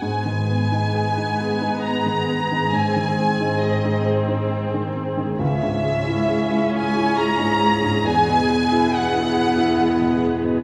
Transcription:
<<
  \new Staff \with { instrumentName = "Violin section" } { \time 3/4 \key gis \minor \tempo 4 = 68 gis''2 ais''4 | gis''4 dis''8 r4. | e''4. gis''8 ais''4 | gis''4 fis''4. r8 | }
  \new Staff \with { instrumentName = "Viola section" } { \time 3/4 \key gis \minor << { gis'2.~ | gis'2. | gis'2.~ | gis'2. | } \\ { b2. | bis2. | cis'2. | b2. | } >> }
  \new Staff \with { instrumentName = "Felt piano" } { \time 3/4 \key gis \minor gis,16 dis16 b16 dis'16 gis'16 dis'16 gis'16 dis'16 b16 dis16 b16 dis16 | gis,16 dis16 bis16 dis'16 gis'16 dis'16 gis'16 dis'16 bis16 dis16 bis16 dis16 | cis,16 gis,16 gis16 e'16 gis'16 e'16 gis'16 e'16 gis16 gis,16 gis16 gis,16 | e,16 b,16 gis16 e'16 gis'16 e'16 gis'16 e'16 gis16 b,16 gis16 b,16 | }
  \new Staff \with { instrumentName = "Cello section" } { \clef bass \time 3/4 \key gis \minor gis,2.~ | gis,2. | cis,2. | e,2. | }
>>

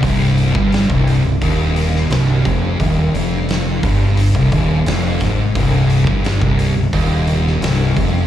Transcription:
<<
  \new Staff \with { instrumentName = "String machine" } { \clef bass \time 4/4 \key c \minor \tempo 4 = 87 <c g d'>1~ | <c g d'>1~ | <c g d'>1 | }
  \new Staff \with { instrumentName = "Distorted electric guitar" } { \clef bass \time 4/4 \key c \minor c,8. g,8 c,8 c,16 ees,4 c,8 f,8 | ees,8 f,4 g,8. c,16 ees,8 f,8 aes,8 | c,8. g,8 c,8 c,16 ees,4 c,8 f,8 | }
  \new Staff \with { instrumentName = "Distorted electric guitar" } { \clef bass \time 4/4 \key c \minor c,8. g,8 c,8 c,16 ees,4 c,8 f,8 | ees,8 f,4 g,8. c,16 ees,8 f,8 aes,8 | c,8. g,8 c,8 c,16 ees,4 c,8 f,8 | }
  \new Staff \with { instrumentName = "Fingered electric bass" } { \clef bass \time 4/4 \key c \minor c,,8. g,,8 c,,8 c,,16 ees,,4 c,,8 f,,8 | ees,,8 f,,4 g,,8. c,,16 ees,,8 f,,8 aes,,8 | c,,8. g,,8 c,,8 c,,16 ees,,4 c,,8 f,,8 | }
  \new DrumStaff \with { instrumentName = "Drums" } \drummode { \time 4/4 <hho bd>8 hho16 bd16 <hho sn>16 bd16 hho8 <hho bd>8 hho16 sn16 <hho sn>8 <hho bd>8 | <hho bd>8 hho8 <hho sn>8 <hho bd>8 hho16 bd16 <hho bd>8 <hho sn>8 <hho bd sn>8 | <hho bd>8 hho16 bd16 <hho sn>16 bd16 hho8 <hho bd>8 hho16 sn16 <hho sn>8 <hho bd>8 | }
>>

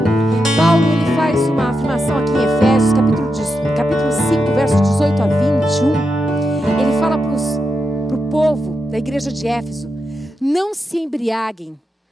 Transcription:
\new Staff \with { instrumentName = "Steel-string acoustic guitar" } { \time 3/4 \key d \major \tempo 4 = 107 << { r8 b16 cis'8. e'4. | r8 d'4 fis'8 a4 | r8 d'4 fis'8 d'8 fis'8 | r8 d'4 a'8 d'8 fis'8 |
<d a d' fis'>2.~ | <d a d' fis'>2. | } \\ { a,4 e4 b,8 cis8 | d,4 d4 a,4 | d,4 d4 a,4 | g,4 d4 d4 |
d,2.~ | d,2. | } >> }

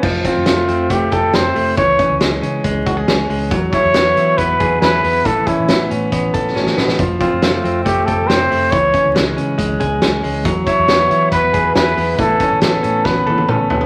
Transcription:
<<
  \new Staff \with { instrumentName = "Trumpet" } { \time 4/4 \key a \major \tempo 4 = 138 r8 f'4. g'8 a'8 c''4 | cis''4 r2. | r8 cis''4. b'4 b'4 | a'8 e'4 r2 r8 |
r8 f'4. g'8 a'8 c''4 | cis''4 r2. | r8 cis''4. b'4 b'4 | a'4 a'4 b'4 a'8. r16 | }
  \new Staff \with { instrumentName = "Clean electric guitar" } { \time 4/4 \key a \major f8 c'8 a8 c'8 a8 g'8 c'8 a8 | e8 cis'8 gis8 cis'8 gis8 fis'16 gis'16 cis'8 gis8 | fis8 e'8 b8 e'8 b8 gis'8 e'8 b8 | e8 cis'8 b8 cis'8 b8 a'8 cis'8 b8 |
f8 c'8 a8 c'8 a8 g'8 c'8 a8 | e8 cis'8 gis8 cis'8 gis8 gis'8 cis'8 gis8 | fis8 e'8 b8 e'8 b8 gis'8 e'8 b8 | e8 cis'8 b8 cis'8 b8 a'8 cis'8 b8 | }
  \new Staff \with { instrumentName = "Fingered electric bass" } { \clef bass \time 4/4 \key a \major f,,8 r16 f,,16 f,,8 f,8 f,,8 f,,8 f,,8 f,,8 | cis,8 r16 cis,16 cis,8 cis8 cis,8 cis,8 cis,8 cis,8 | e,8 r16 e,16 e,8 e8 e,8 e,8 e,8 e,8 | a,,8 r16 a,,16 a,,8 a,8 a,,8 a,,8 a,,8 a,,8 |
f,,8 r16 f,,16 f,,8 f,8 f,,8 f,,8 f,,8 f,,8 | cis,8 r16 cis,16 cis,8 cis8 cis,8 cis,8 cis,8 cis,8 | e,8 r16 e,16 e,8 e8 e,8 e,8 e,8 e,8 | a,,8 r16 a,,16 a,,8 a,8 a,,8 a,,8 a,,8 a,,8 | }
  \new DrumStaff \with { instrumentName = "Drums" } \drummode { \time 4/4 <cymc bd>8 <hh bd>8 <hh sn>8 hh8 <hh bd>8 <hh bd>8 <hh sn>8 hho8 | <hh bd>8 <hh bd>8 <hh sn>8 hh8 <hh bd>8 <hh bd>8 <hh sn>8 hho8 | <hh bd>8 <hh bd>8 <hh sn>8 hh8 <hh bd>8 <hh bd>8 <hh sn>8 hho8 | <hh bd>8 <hh bd>8 <hh sn>8 hh8 <hh bd>8 <hh bd>8 sn16 sn16 sn16 sn16 |
<hh bd>8 <hh bd>8 <hh sn>8 hh8 <hh bd>8 <hh bd>8 <hh sn>8 hho8 | <hh bd>8 <hh bd>8 <hh sn>8 hh8 <hh bd>8 <hh bd>8 <hh sn>8 hho8 | <hh bd>8 <hh bd>8 <hh sn>8 hh8 <hh bd>8 <hh bd>8 <hh sn>8 hho8 | <hh bd>8 <hh bd>8 <hh sn>8 hh8 <bd sn>8 tommh16 tommh16 toml8 tomfh16 tomfh16 | }
>>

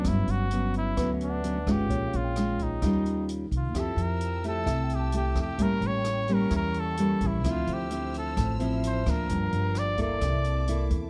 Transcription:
<<
  \new Staff \with { instrumentName = "String section" } { \time 4/4 \key d \minor \tempo 4 = 130 << { r1 | r1 | <a'' e'''>1 | <bes cis'''>1 |
<c'' e'''>1 | <g' bes''>2 <e'' d'''>2 | } \\ { r1 | r1 | g''1~ | g''1 |
f'''1 | f''2 a''2 | } >> }
  \new Staff \with { instrumentName = "Tine electric piano" } { \time 4/4 \key d \minor r2 b'16 e''16 fis''4. | des''16 f''16 g''2~ g''8 r4 | r2 e''16 g''16 a''4.~ | a''4 r2. |
r2 a''2~ | a''8 r2. r8 | }
  \new Staff \with { instrumentName = "Flugelhorn" } { \time 4/4 \key d \minor e'8 fis'4 e'4 d'4 g'8~ | g'8 f'4 ees'4. r8 f'8 | a'8 bes'4 a'4 g'8 g'8 g'8 | bes'8 cis''4 bes'8 bes'8 a'4 e'8 |
f'8 g'4 a'4 r8 c''8 bes'8~ | bes'4 d''8 d''2 r8 | }
  \new Staff \with { instrumentName = "Nylon-string guitar" } { \time 4/4 \key d \minor << { <fis b cis'>4 <fis b cis'>4 <fis b cis'>4 <fis b cis'>8 <gis cis' f'>8~ | <gis cis' f'>4 <aes des' f'>4 <g des' f'>4. r8 | <e' g'>4. <a e' g'>4. <a e' g'>4 | <g bes cis'>4. <g bes cis'>4. <g bes cis'>4 |
<f c' e'>4 <f c' e'>4. <f c' e'>4 <f bes d'>8~ | <f bes d'>4. <bes e' a'>4. <bes e' a'>4 | } \\ { g,2 d2 | bes,2 ees2 | f2 c2 | a,2 e2 |
d2 a,2 | g,2 c2 | } >> }
  \new Staff \with { instrumentName = "Upright bass" } { \clef bass \time 4/4 \key d \minor g,,8 g,,4. d,4. g,,8 | bes,,8 bes,,4. ees,4. c,8 | f,8 f,4. c,4. f,8 | a,,8 a,,4. e,4. a,,8 |
d,8 d,4. a,,4. d,8 | g,,8 g,,4. c,4. e,8 | }
  \new DrumStaff \with { instrumentName = "Drums" } \drummode { \time 4/4 <hh bd ss>8 hh8 hh8 hh8 <hh bd ss>8 hh8 hh8 <hh bd ss>8 | <hh bd>8 hh8 <hh ss>8 <hh bd>8 <hh bd ss>8 hh8 hh8 <hh bd>8 | <hh bd ss>8 hh8 hh8 hh8 <hh bd ss>8 hh8 hh8 <hh bd ss>8 | <hh bd>8 hh8 <hh ss>8 hh8 <hh bd ss>8 hh8 hh8 <hh bd>8 |
<hh bd ss>8 hh8 hh8 hh8 <hh bd ss>8 hh8 hh8 <hh bd ss>8 | <hh bd>8 hh8 <hh ss>8 <hh bd>8 <hh bd ss>8 hh8 hh8 <hh bd>8 | }
>>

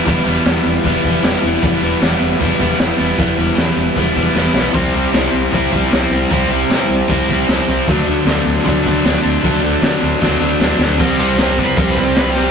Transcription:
<<
  \new Staff \with { instrumentName = "Electric slide guitar" } { \time 4/4 \key c \lydian \tempo 4 = 154 r1 | r1 | r1 | r1 |
r1 | r1 | r1 | r4 \tuplet 3/2 { r4 b'8 g'8 b'8 g'8 b'8 g'8 g'8 } | }
  \new Staff \with { instrumentName = "Overdriven electric guitar" } { \time 4/4 \key c \lydian <e g b e'>8 <g b e'>8 <e g b e'>4 <e g b e'>8 <g b e'>8 <e g b e'>8 <g b e'>8 | <e g b e'>8 <g b e'>8 <e g b e'>4 <e g b e'>8 <g b e'>8 <e g b e'>8 <g b e'>8 | <e g b e'>8 <g b e'>8 <e g b e'>4 <e g b e'>8 <g b e'>8 <e g b e'>8 <g b e'>8 | <c g c' e'>8 <g c' e'>8 <c g c' e'>4 <c g c' e'>8 <g c' e'>8 <c g c' e'>8 <g c' e'>8 |
<c g c' e'>8 <g c' e'>8 <c g c' e'>4 <c g c' e'>8 <g c' e'>8 <c g c' e'>8 <g c' e'>8 | <d fis a d'>8 <fis a d'>8 <d fis a d'>4 <d fis a d'>8 <fis a d'>8 <d fis a d'>8 <fis a d'>8 | <d fis a d'>8 <fis a d'>8 <d fis a d'>4 <d fis a d'>8 <fis a d'>8 <d fis a d'>8 <fis a d'>8 | <c g c'>8 <c g c'>8 <c g c'>8 <c g c'>8 <c g c'>8 <c g c'>8 <c g c'>8 <c g c'>8 | }
  \new Staff \with { instrumentName = "Picked electric bass" } { \clef bass \time 4/4 \key c \lydian e,,8 e,,8 e,8 e,,8 e,,8 e,,8 e,,8 e,,8 | e,,8 e,,8 e,,8 e,,8 e,,8 e,,8 e,,8 e,,8 | e,,8 e,,8 e,8 e,,8 e,,8 e,,8 e,,8 b,,8 | c,8 c,8 c,8 c,8 c,8 c,8 c,8 c,8 |
c,8 c,8 c8 c,8 c,8 c,8 c,8 c,8 | d,8 d,8 d,8 d,8 d,8 d,8 d,8 d,8 | d,8 d,8 d8 d,8 d,8 d,8 d,8 d,8 | c,8 c,8 c,8 c,8 c,8 c,8 c,4 | }
  \new DrumStaff \with { instrumentName = "Drums" } \drummode { \time 4/4 <hho bd>4 <hho sn>4 <hho bd>8 bd8 <hho sn>16 sn8. | <hho bd>4 <hho sn>8. sn16 <hho bd>8 bd8 <hho sn>16 sn8. | <hho bd>4 <hho sn>4 <hho bd>8 bd8 sn8 sn8 | <hho bd>4 <hho sn>4 <hho bd>8 bd8 <hho sn>4 |
<hho bd>4 <hho sn>4 <hho bd>8 bd8 <hho sn>16 sn8. | <hho bd>4 <hho sn>8. sn16 <hho bd>8 bd8 <hho sn>4 | <hho bd>4 <hho sn>4 <bd sn>4 sn8 sn8 | <cymc bd>8 cymr8 <cymr sn>8 <bd cymr>8 <bd cymr>8 <bd cymr>8 <cymr sn>8 cymr8 | }
>>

